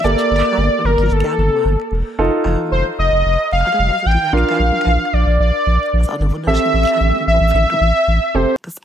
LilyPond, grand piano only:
\new Staff \with { instrumentName = "Grand piano" } { \time 4/4 \key g \minor \tempo 4 = 112 <bes g' a'>1 | <ees' f' a'>1 | <d' f' bes'>1 | <c' g' a'>2.~ <c' g' a'>8 <c' g' a'>8 | }